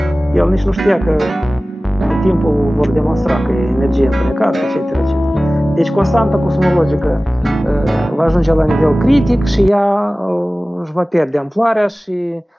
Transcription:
Already playing: analog synth bass D2, tine electric piano E3 A3 D4 F#4 C#5, french horn D4, hollow-body jazz guitar A4
0.36 analog synth bass G1
0.76 analog synth bass A1, tine electric piano G3 A3 B3 D4 F#4, hollow-body jazz guitar G3 D4 F#4 B4
1.01 analog synth bass A1
1.19 analog synth bass B1, hollow-body jazz guitar G3 D4 F#4 B4
1.42 analog synth bass B1
1.84 analog synth bass G1
2.00 analog synth bass A1, tine electric piano G3 A3 B3 C#4 D#4
2.10 tine electric piano E4
2.87 french horn B3
3.26 analog synth bass B1, tine electric piano G3 A3 B3 C#4 F#4, hollow-body jazz guitar G3 C#4 E4
3.30 hollow-body jazz guitar B4
3.49 tine electric piano G3 A3 B3 C#4 E4
3.71 french horn C#4
4.12 hollow-body jazz guitar G3 C#4 E4 B4
4.53 hollow-body jazz guitar G3 C#4 E4 B4
4.94 analog synth bass C#2, french horn E4
5.34 analog synth bass D2, tine electric piano D3 F#3 A3 E4 C#5
5.38 french horn D4
5.80 french horn C#4
5.99 analog synth bass D2, tine electric piano D3 F#3 A3 C#4 F#4
6.62 hollow-body jazz guitar F#3 C#4 E4 A4
7.03 analog synth bass A1
7.26 analog synth bass B1
7.42 analog synth bass A1, tine electric piano C#3 G3 A3 B3 D4, hollow-body jazz guitar G3 B3
7.46 hollow-body jazz guitar C#4 A4
7.52 tine electric piano E4
7.67 analog synth bass G1
7.86 analog synth bass A1, hollow-body jazz guitar G3 B3 C#4 A4
8.27 analog synth bass G1
8.68 analog synth bass A1, tine electric piano B2 G3 A3 B3 E4
8.74 tine electric piano C#3
9.53 muted hollow-body jazz guitar stroke

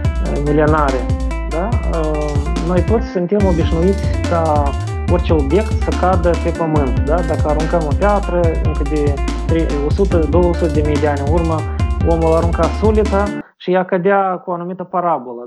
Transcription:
0.05 808-style bass A1, clean electric guitar E4, kick, closed hi-hat
0.15 closed hi-hat
0.26 clean electric guitar D4, closed hi-hat
0.36 closed hi-hat
0.46 clean electric guitar C4, closed hi-hat
0.68 808-style bass A1, kick, closed hi-hat
0.78 clean electric guitar D4, closed hi-hat
0.88 clean electric guitar C4, snare, clap, closed hi-hat
0.99 closed hi-hat
1.10 808-style bass A1, kick, closed hi-hat
1.20 closed hi-hat
1.31 clean electric guitar E4, closed hi-hat
1.51 clean electric guitar F4, closed hi-hat
1.72 808-style bass A1, clean electric guitar E4, kick, closed hi-hat
1.83 closed hi-hat
1.93 clean electric guitar F4, closed hi-hat
2.04 closed hi-hat
2.14 clean electric guitar G4, closed hi-hat
2.21 closed hi-hat
2.28 closed hi-hat
2.35 808-style bass A1, kick, open hi-hat
2.46 clean electric guitar F4, closed hi-hat
2.56 snare, clap, closed hi-hat
2.67 closed hi-hat
2.77 808-style bass A1, clean electric guitar E4, kick, closed hi-hat
2.88 808-style bass A1, kick, closed hi-hat
2.98 clean electric guitar C4
3.39 808-style bass D2, grand piano D3 F3 A3 D4, clean electric guitar G4, kick, closed hi-hat, crash
3.51 closed hi-hat
3.61 808-style bass D2, clean electric guitar F4, kick
3.72 closed hi-hat
3.82 clean electric guitar D4, closed hi-hat
3.88 closed hi-hat
3.93 closed hi-hat
3.98 closed hi-hat
4.03 808-style bass F2, kick, closed hi-hat
4.14 clean electric guitar E4, closed hi-hat
4.24 clean electric guitar D4, snare, clap, closed hi-hat
4.35 closed hi-hat
4.46 closed hi-hat
4.56 808-style bass D2, kick, closed hi-hat
4.66 clean electric guitar F4, closed hi-hat
4.73 808-style bass A2, closed hi-hat
4.80 closed hi-hat
4.87 clean electric guitar G4, closed hi-hat
4.93 808-style bass D2
5.08 808-style bass D2, clean electric guitar F4, kick, closed hi-hat
5.19 closed hi-hat
5.29 808-style bass D2, clean electric guitar G4, kick
5.39 closed hi-hat
5.50 clean electric guitar A4, closed hi-hat
5.55 closed hi-hat
5.61 closed hi-hat
5.66 closed hi-hat
5.71 808-style bass D2, kick, closed hi-hat
5.81 clean electric guitar G4, closed hi-hat
5.92 clean electric guitar F4, snare, clap, closed hi-hat
6.03 closed hi-hat
6.13 808-style bass D2, kick, closed hi-hat
6.24 closed hi-hat
6.34 clean electric guitar E4, snare, clap, closed hi-hat
6.41 closed hi-hat
6.48 closed hi-hat
6.54 grand piano D3 F3 A3 D4, clean electric guitar D4, closed hi-hat
6.73 808-style bass A1, grand piano C3 A3 C4, clean electric guitar E4, kick, closed hi-hat
6.87 closed hi-hat
6.97 808-style bass A1, clean electric guitar D4, kick
7.07 closed hi-hat
7.18 clean electric guitar C4, closed hi-hat
7.23 closed hi-hat
7.28 808-style bass A2, closed hi-hat
7.34 closed hi-hat
7.39 808-style bass A1, kick, closed hi-hat
7.49 clean electric guitar D4, closed hi-hat
7.60 clean electric guitar C4, snare, clap, closed hi-hat
7.70 closed hi-hat
7.81 closed hi-hat
7.91 808-style bass A1, kick, closed hi-hat
8.02 clean electric guitar E4, closed hi-hat
8.09 closed hi-hat
8.16 closed hi-hat
8.23 clean electric guitar F4, closed hi-hat
8.44 808-style bass A1, clean electric guitar E4, kick, closed hi-hat
8.55 closed hi-hat
8.65 808-style bass A1, clean electric guitar F4, kick
8.75 closed hi-hat
8.86 clean electric guitar G4, closed hi-hat
8.96 closed hi-hat
9.07 808-style bass A1, kick, closed hi-hat
9.17 clean electric guitar F4, closed hi-hat
9.28 snare, clap, closed hi-hat
9.38 closed hi-hat
9.49 808-style bass A1, clean electric guitar E4, kick, closed hi-hat
9.59 closed hi-hat
9.70 clean electric guitar C4, snare, clap, closed hi-hat
9.91 808-style bass A1, kick, closed hi-hat
9.98 closed hi-hat
10.05 closed hi-hat
10.10 808-style bass D2, grand piano D3 F3 A3 D4, clean electric guitar G4, kick, closed hi-hat
10.23 closed hi-hat
10.33 808-style bass D2, clean electric guitar F4, kick
10.43 closed hi-hat
10.54 clean electric guitar D4, closed hi-hat
10.59 closed hi-hat
10.64 closed hi-hat
10.69 closed hi-hat
10.75 808-style bass F2, kick, closed hi-hat
10.85 clean electric guitar E4, closed hi-hat
10.95 clean electric guitar D4, snare, clap, closed hi-hat
11.06 closed hi-hat
11.17 closed hi-hat
11.27 808-style bass D2, kick, closed hi-hat
11.38 clean electric guitar F4, closed hi-hat
11.45 808-style bass A2, closed hi-hat
11.52 closed hi-hat
11.58 clean electric guitar G4, closed hi-hat
11.64 808-style bass D2
11.80 808-style bass D2, clean electric guitar F4, kick, closed hi-hat
11.90 closed hi-hat
12.01 808-style bass D2, clean electric guitar G4, kick
12.11 closed hi-hat
12.22 clean electric guitar A4, closed hi-hat
12.27 closed hi-hat
12.32 closed hi-hat
12.37 closed hi-hat
12.43 808-style bass D2, kick, closed hi-hat
12.53 clean electric guitar G4, closed hi-hat
12.63 clean electric guitar F4, snare, clap, closed hi-hat
12.74 closed hi-hat
12.84 808-style bass D2, kick, closed hi-hat
12.95 closed hi-hat
13.05 clean electric guitar E4, snare, clap, closed hi-hat
13.12 closed hi-hat
13.20 closed hi-hat
13.25 grand piano D3 F3 A3 D4, clean electric guitar D4, closed hi-hat

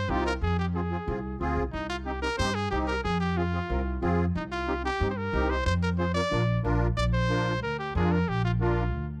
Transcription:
Already playing: trumpet C5
0.09 upright bass C2, accordion C4 D#4 F4, trumpet G4
0.26 trumpet A#4
0.42 upright bass F2, trumpet G#4
0.59 trumpet G4
0.75 accordion C4 F4 G#4, trumpet G#4
0.91 accordion C4 F4 G#4
1.07 upright bass C2, accordion C4 F4 G#4
1.40 upright bass D2, accordion C4 F4 G#4
1.57 upright bass C2
1.73 upright bass C2, trumpet D#4
1.89 trumpet F4
2.06 accordion C4 D#4 G4, trumpet G4
2.22 accordion C4 D#4 G4, trumpet A#4
2.38 upright bass G2, accordion C4 D#4 G4, trumpet C5
2.55 trumpet G#4
2.71 upright bass C2, accordion C4 D#4 G4, trumpet G4
2.87 trumpet A#4
3.04 upright bass F2, trumpet G#4
3.20 trumpet G4
3.36 accordion C4 F4 G#4, trumpet F4
3.53 accordion C4 F4 G#4
3.69 upright bass C2, accordion C4 F4 A#4
4.02 upright bass F2, accordion C4 F4 G#4
4.35 upright bass C2, trumpet D#4
4.52 trumpet F4
4.67 accordion C4 D#4 G4
4.83 accordion C4 D#4 G4, trumpet G4
5.00 upright bass G2, accordion C4 D#4 G4
5.10 trumpet C5
5.17 trumpet A#4
5.33 upright bass C2, accordion C4 D#4 G4
5.50 trumpet C5
5.66 upright bass F2, trumpet C5
5.82 trumpet A#4
5.99 accordion C4 F4 G#4, trumpet C5
6.14 accordion C4 F4 A#4, trumpet D5
6.31 upright bass A#1, accordion D4 F4 A#4
6.64 upright bass A#1, accordion D4 F4 A#4
6.97 upright bass A#1, trumpet D5
7.13 trumpet C5
7.30 accordion D4 F4 A#4
7.62 upright bass D2, trumpet A#4
7.79 trumpet G4
7.95 upright bass F2, accordion D4 F4 A#4, trumpet G#4
8.12 trumpet A#4
8.28 upright bass A#1, trumpet G4
8.45 trumpet F4
8.60 accordion D4 F4 A#4, trumpet F4
8.93 upright bass D2

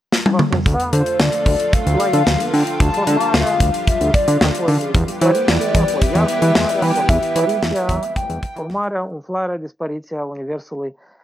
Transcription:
0.12 snare
0.26 high tom
0.39 mid tom
0.53 floor tom
0.66 analog synth bass D2, analog synth pad D3 F3 A3 F4, kick, closed hi-hat
0.80 closed hi-hat
0.93 analog synth bass D3, soft synth lead C5, closed hi-hat
1.06 closed hi-hat
1.19 analog synth bass D2, soft synth lead D5, snare
1.33 closed hi-hat
1.46 analog synth bass D2, kick, open hi-hat
1.60 closed hi-hat
1.73 soft synth lead F5, kick, closed hi-hat
1.86 analog synth bass D2, closed hi-hat
2.00 closed hi-hat
2.13 analog synth bass D3, closed hi-hat
2.27 analog synth bass D2, snare
2.40 closed hi-hat
2.53 analog synth bass D3, soft synth lead G5, open hi-hat
2.67 closed hi-hat
2.80 analog synth bass D2, analog synth pad G3, soft synth lead A5, kick, closed hi-hat
2.94 closed hi-hat
3.07 analog synth bass D3, closed hi-hat
3.21 closed hi-hat
3.34 analog synth bass D2, soft synth lead F5, snare
3.47 closed hi-hat
3.60 analog synth bass D2, kick, closed hi-hat
3.74 closed hi-hat
3.87 soft synth lead E5, kick, closed hi-hat
4.01 analog synth bass D2, closed hi-hat
4.14 soft synth lead D5, kick, closed hi-hat
4.28 analog synth bass D3, closed hi-hat
4.41 analog synth bass D2, snare
4.55 closed hi-hat
4.68 analog synth bass D3, open hi-hat
4.81 closed hi-hat
4.94 analog synth bass E2, analog synth pad E3 G3 B3 G4, kick, closed hi-hat
5.08 closed hi-hat
5.21 analog synth bass E3, soft synth lead C5, closed hi-hat
5.35 closed hi-hat
5.48 analog synth bass E2, soft synth lead D5, snare
5.61 closed hi-hat
5.75 analog synth bass E2, kick, closed hi-hat
5.88 closed hi-hat
6.02 soft synth lead E5, kick, closed hi-hat
6.15 analog synth bass E2, closed hi-hat
6.28 closed hi-hat
6.42 analog synth bass E3, closed hi-hat
6.55 analog synth bass E2, snare
6.69 closed hi-hat
6.82 analog synth bass E3, soft synth lead G5, open hi-hat
6.96 closed hi-hat
7.09 analog synth bass E2, soft synth lead E5, kick, closed hi-hat
7.23 closed hi-hat
7.36 analog synth bass E3, closed hi-hat
7.49 closed hi-hat
7.63 analog synth bass E2, soft synth lead E5, snare
7.76 closed hi-hat
7.89 analog synth bass E2, kick, closed hi-hat
8.03 closed hi-hat
8.16 soft synth lead G5, kick, closed hi-hat
8.29 analog synth bass E2, closed hi-hat
8.43 soft synth lead G5, kick, closed hi-hat
8.56 analog synth bass E3, closed hi-hat
8.70 analog synth bass E2, snare
8.83 closed hi-hat
8.96 analog synth bass E3, open hi-hat
9.10 closed hi-hat

